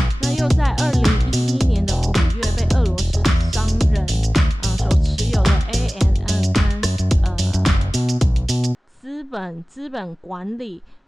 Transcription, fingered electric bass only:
0, 0, Header, 1, 2, 480
1, 0, Start_track
1, 0, Tempo, 550459
1, 1398, Time_signature, 4, 2, 24, 8
1, 7630, End_track
2, 0, Start_track
2, 0, Title_t, "Fingered electric bass"
2, 0, Program_c, 0, 33
2, 196, Note_on_c, 0, 47, 89
2, 300, Note_off_c, 0, 47, 0
2, 330, Note_on_c, 0, 47, 84
2, 415, Note_off_c, 0, 47, 0
2, 440, Note_on_c, 0, 35, 90
2, 632, Note_off_c, 0, 35, 0
2, 679, Note_on_c, 0, 47, 83
2, 781, Note_off_c, 0, 47, 0
2, 813, Note_on_c, 0, 47, 94
2, 896, Note_off_c, 0, 47, 0
2, 921, Note_on_c, 0, 35, 88
2, 1112, Note_off_c, 0, 35, 0
2, 1159, Note_on_c, 0, 47, 95
2, 1351, Note_off_c, 0, 47, 0
2, 1401, Note_on_c, 0, 40, 98
2, 1592, Note_off_c, 0, 40, 0
2, 1640, Note_on_c, 0, 28, 97
2, 1831, Note_off_c, 0, 28, 0
2, 1880, Note_on_c, 0, 40, 94
2, 1982, Note_off_c, 0, 40, 0
2, 2121, Note_on_c, 0, 28, 94
2, 2222, Note_off_c, 0, 28, 0
2, 2252, Note_on_c, 0, 28, 89
2, 2335, Note_off_c, 0, 28, 0
2, 2361, Note_on_c, 0, 40, 85
2, 2552, Note_off_c, 0, 40, 0
2, 2600, Note_on_c, 0, 28, 81
2, 2702, Note_off_c, 0, 28, 0
2, 2730, Note_on_c, 0, 28, 88
2, 2815, Note_off_c, 0, 28, 0
2, 2841, Note_on_c, 0, 40, 85
2, 3032, Note_off_c, 0, 40, 0
2, 3081, Note_on_c, 0, 28, 88
2, 3272, Note_off_c, 0, 28, 0
2, 3320, Note_on_c, 0, 38, 91
2, 3511, Note_off_c, 0, 38, 0
2, 3562, Note_on_c, 0, 33, 93
2, 3752, Note_off_c, 0, 33, 0
2, 3802, Note_on_c, 0, 38, 96
2, 3903, Note_off_c, 0, 38, 0
2, 4042, Note_on_c, 0, 33, 88
2, 4143, Note_off_c, 0, 33, 0
2, 4176, Note_on_c, 0, 33, 83
2, 4258, Note_off_c, 0, 33, 0
2, 4282, Note_on_c, 0, 38, 80
2, 4473, Note_off_c, 0, 38, 0
2, 4524, Note_on_c, 0, 33, 79
2, 4623, Note_off_c, 0, 33, 0
2, 4655, Note_on_c, 0, 33, 83
2, 4737, Note_off_c, 0, 33, 0
2, 4763, Note_on_c, 0, 38, 100
2, 4863, Note_off_c, 0, 38, 0
2, 5000, Note_on_c, 0, 33, 98
2, 5102, Note_off_c, 0, 33, 0
2, 5242, Note_on_c, 0, 30, 97
2, 5432, Note_off_c, 0, 30, 0
2, 5480, Note_on_c, 0, 42, 93
2, 5672, Note_off_c, 0, 42, 0
2, 5722, Note_on_c, 0, 30, 91
2, 5823, Note_off_c, 0, 30, 0
2, 5960, Note_on_c, 0, 42, 91
2, 6062, Note_off_c, 0, 42, 0
2, 6094, Note_on_c, 0, 42, 83
2, 6177, Note_off_c, 0, 42, 0
2, 6202, Note_on_c, 0, 30, 82
2, 6393, Note_off_c, 0, 30, 0
2, 6441, Note_on_c, 0, 42, 80
2, 6542, Note_off_c, 0, 42, 0
2, 6573, Note_on_c, 0, 42, 93
2, 6656, Note_off_c, 0, 42, 0
2, 6682, Note_on_c, 0, 30, 89
2, 6872, Note_off_c, 0, 30, 0
2, 6923, Note_on_c, 0, 47, 94
2, 7113, Note_off_c, 0, 47, 0
2, 7161, Note_on_c, 0, 35, 94
2, 7352, Note_off_c, 0, 35, 0
2, 7401, Note_on_c, 0, 47, 91
2, 7592, Note_off_c, 0, 47, 0
2, 7630, End_track
0, 0, End_of_file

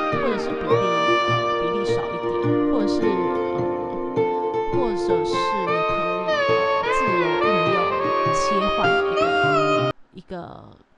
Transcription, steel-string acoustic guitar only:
0, 0, Header, 1, 2, 480
1, 0, Start_track
1, 0, Tempo, 580271
1, 576, Time_signature, 4, 2, 24, 8
1, 8198, End_track
2, 0, Start_track
2, 0, Title_t, "Steel-string acoustic guitar"
2, 0, Program_c, 0, 25
2, 0, Note_on_c, 0, 58, 60
2, 0, Note_on_c, 0, 63, 55
2, 0, Note_on_c, 0, 67, 63
2, 92, Note_off_c, 0, 58, 0
2, 99, Note_on_c, 0, 51, 72
2, 103, Note_on_c, 0, 58, 60
2, 393, Note_off_c, 0, 63, 0
2, 411, Note_on_c, 0, 63, 58
2, 540, Note_off_c, 0, 51, 0
2, 563, Note_off_c, 0, 63, 0
2, 572, Note_off_c, 0, 67, 0
2, 577, Note_on_c, 0, 46, 75
2, 582, Note_on_c, 0, 70, 70
2, 891, Note_on_c, 0, 65, 60
2, 1019, Note_off_c, 0, 46, 0
2, 1055, Note_on_c, 0, 46, 71
2, 1498, Note_off_c, 0, 46, 0
2, 1538, Note_off_c, 0, 70, 0
2, 1551, Note_on_c, 0, 46, 66
2, 1559, Note_on_c, 0, 70, 62
2, 1843, Note_off_c, 0, 65, 0
2, 1846, Note_on_c, 0, 65, 54
2, 1986, Note_off_c, 0, 46, 0
2, 2008, Note_on_c, 0, 46, 74
2, 2009, Note_off_c, 0, 58, 0
2, 2013, Note_on_c, 0, 62, 59
2, 2312, Note_off_c, 0, 65, 0
2, 2315, Note_on_c, 0, 65, 52
2, 2454, Note_off_c, 0, 46, 0
2, 2471, Note_off_c, 0, 62, 0
2, 2484, Note_off_c, 0, 70, 0
2, 2488, Note_on_c, 0, 53, 70
2, 2496, Note_off_c, 0, 65, 0
2, 2498, Note_on_c, 0, 60, 57
2, 2500, Note_on_c, 0, 65, 61
2, 2507, Note_on_c, 0, 69, 68
2, 2768, Note_off_c, 0, 69, 0
2, 2771, Note_on_c, 0, 69, 64
2, 2934, Note_off_c, 0, 53, 0
2, 2964, Note_on_c, 0, 53, 74
2, 3412, Note_off_c, 0, 53, 0
2, 3442, Note_on_c, 0, 53, 68
2, 3444, Note_off_c, 0, 69, 0
2, 3448, Note_on_c, 0, 69, 61
2, 3742, Note_off_c, 0, 69, 0
2, 3752, Note_on_c, 0, 69, 61
2, 3892, Note_off_c, 0, 53, 0
2, 3905, Note_off_c, 0, 65, 0
2, 3909, Note_on_c, 0, 53, 65
2, 3915, Note_on_c, 0, 65, 56
2, 4204, Note_off_c, 0, 69, 0
2, 4214, Note_on_c, 0, 69, 59
2, 4364, Note_off_c, 0, 53, 0
2, 4383, Note_off_c, 0, 65, 0
2, 4384, Note_off_c, 0, 69, 0
2, 4394, Note_off_c, 0, 60, 0
2, 4407, Note_on_c, 0, 53, 73
2, 4411, Note_on_c, 0, 69, 64
2, 4690, Note_off_c, 0, 69, 0
2, 4700, Note_on_c, 0, 69, 60
2, 4854, Note_off_c, 0, 53, 0
2, 4870, Note_on_c, 0, 53, 69
2, 5325, Note_off_c, 0, 53, 0
2, 5360, Note_off_c, 0, 69, 0
2, 5361, Note_on_c, 0, 53, 67
2, 5370, Note_on_c, 0, 69, 59
2, 5662, Note_off_c, 0, 69, 0
2, 5671, Note_on_c, 0, 69, 60
2, 5811, Note_off_c, 0, 53, 0
2, 5846, Note_on_c, 0, 53, 73
2, 5855, Note_on_c, 0, 65, 57
2, 6138, Note_off_c, 0, 69, 0
2, 6148, Note_on_c, 0, 69, 65
2, 6293, Note_off_c, 0, 53, 0
2, 6311, Note_off_c, 0, 69, 0
2, 6313, Note_off_c, 0, 65, 0
2, 6335, Note_on_c, 0, 51, 72
2, 6341, Note_on_c, 0, 67, 66
2, 6653, Note_on_c, 0, 63, 59
2, 6778, Note_off_c, 0, 51, 0
2, 6826, Note_on_c, 0, 51, 71
2, 7264, Note_off_c, 0, 51, 0
2, 7298, Note_off_c, 0, 67, 0
2, 7307, Note_on_c, 0, 51, 65
2, 7315, Note_on_c, 0, 67, 58
2, 7601, Note_off_c, 0, 63, 0
2, 7612, Note_on_c, 0, 63, 58
2, 7744, Note_off_c, 0, 51, 0
2, 7796, Note_on_c, 0, 50, 59
2, 8081, Note_off_c, 0, 50, 0
2, 8092, Note_on_c, 0, 48, 61
2, 8198, Note_off_c, 0, 48, 0
2, 8198, Note_off_c, 0, 63, 0
2, 8198, Note_off_c, 0, 67, 0
2, 8198, End_track
0, 0, End_of_file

